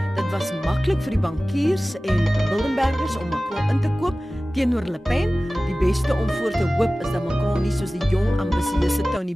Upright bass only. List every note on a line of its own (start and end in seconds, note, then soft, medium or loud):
0.00 0.39 G2 medium
0.64 0.96 C2 loud
1.14 1.22 G2 medium
1.37 1.84 G2 medium
2.09 2.42 G#1 loud
2.59 2.67 D#2 medium
2.83 3.32 D#2 loud
3.58 3.91 G#1 medium
4.07 4.16 D#2 medium
4.32 4.81 D#2 medium
5.06 5.39 F1 loud
5.56 5.65 C2 medium
5.80 6.28 C2 medium
6.55 6.87 F1 loud
7.04 7.12 C2 medium
7.29 7.76 C2 loud
8.03 8.34 G1 medium
8.51 8.59 D2 medium
8.76 9.17 D2 loud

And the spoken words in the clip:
Dit was maklik vir die bankiers en Bilderbergers om Macron in te koop teenoor Le Pen. Die beste om voor te hoop is dat Macron nie soos die jong ambisieuse Tony